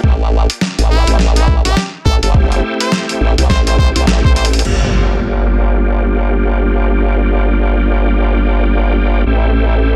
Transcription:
0.04 A1 A3 C4 E4 G4, kick
0.50 closed hi-hat
0.61 snare
0.79 A1, closed hi-hat
0.90 E4
1.07 A1 A3 C4 E4 G4, closed hi-hat
1.19 snare
1.36 E4, closed hi-hat
1.48 kick
1.65 A1 G4, closed hi-hat
1.77 snare
2.05 A1 A4, kick
2.23 G1 A4, closed hi-hat
2.34 A3 C4 E4 G4, kick
2.52 closed hi-hat
2.80 C5, closed hi-hat
2.92 snare
3.09 closed hi-hat
3.21 A1
3.38 C2 A3 C4 E4 G4, closed hi-hat
3.50 A1 C5, kick, snare
3.67 A3 C4 E4 G4 C5, closed hi-hat
3.79 C5, kick
3.96 C2 C5, closed hi-hat
4.07 A1, snare
4.25 A1 C5, kick
4.36 C5, closed hi-hat
4.45 closed hi-hat
4.53 closed hi-hat
4.59 closed hi-hat
4.65 G1 A#3 D4 F4 G4, crash, impact
9.26 A1 A3 C4 E4 G4

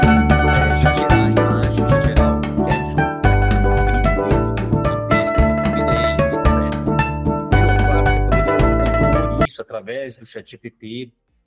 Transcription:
0.02 D2 D4 F#4 A4, cajon bass, low conga
0.08 F#5
0.17 F#5, high conga
0.30 D5 F#5, cajon slap, high conga, low conga
0.39 D4 F#5
0.44 F#4 A4, cajon slap
0.48 F#5
0.53 F#5, cajon bass
0.62 F#5
0.70 F#5
0.83 D5 F#5, cajon slap, low conga
0.96 D4 F#4 A4, cajon slap
1.10 A1 F#5 A5, cajon bass
1.24 high conga
1.36 D4 F#4 A4 B4 D5, cajon slap
1.51 cajon slap, high conga
1.63 cajon bass, cajon slap
1.77 D4 F#4 A4, cajon slap, high conga
1.89 C#5, cajon bass, low conga
2.04 cajon bass, low conga
2.16 D2 D4 E4 A4 D5, cajon bass
2.43 cajon slap
2.57 D4 E4 F#4, cajon slap, high conga
2.70 A5, cajon bass
2.97 D4 E4 A4 G5, cajon slap, low conga
3.12 cajon slap
3.23 G1 D4 G4 B4 F#5, cajon bass
3.33 F#5
3.42 F#5
3.48 F#5, cajon slap, high conga
3.56 F#5
3.63 D4 G4 B4 F#5, cajon slap
3.72 F#5
3.77 F#5, cajon bass
3.87 F#5
3.94 F#5
4.04 E5, cajon slap, high conga, low conga
4.16 D4 G4 B4, cajon slap
4.29 A1 D4 E4 A4, cajon bass
4.57 cajon slap
4.71 D4 E4 A4, cajon slap, high conga, low conga
4.85 D5, cajon bass
5.10 D4 E4 A4 E5, cajon slap, high conga, low conga
5.20 E5
5.26 E5, cajon slap
5.35 D2 D4 E4 A4 E5, cajon bass
5.43 E5
5.50 E5
5.58 E5
5.64 E5, cajon slap, high conga
5.73 D4 E5
5.78 E4 A4 E5, cajon slap
5.88 E5, cajon bass
5.97 E5
6.04 E5
6.19 C#5, cajon slap, high conga, low conga
6.32 D4 E4 A4, cajon slap
6.44 D2 D4 E4 A4 D5, cajon bass
6.72 cajon slap
6.86 D4 E4 A4, cajon slap, high conga, low conga
6.99 A5, cajon bass
7.25 D4 E4 A4, cajon slap, high conga, low conga
7.40 cajon slap
7.51 G1 D4 G4 B4 F#5, cajon bass
7.61 F#5
7.69 F#5
7.76 F#5, cajon slap, high conga
7.84 F#5
7.91 D4 G4 B4 F#5, cajon slap
8.06 F#5, cajon bass
8.32 E5, cajon slap, high conga, low conga
8.39 E5
8.46 D4 G4 B4 E5, cajon slap
8.55 D4 E4 E5
8.59 A1 A4 E5, cajon bass
8.72 E5
8.80 E5
8.86 E5, cajon slap
8.94 E5
8.99 D4 E4 A4 E5, cajon slap, high conga, low conga
9.13 D5, cajon bass
9.38 D4 E4 A4 E5, cajon slap, high conga, low conga

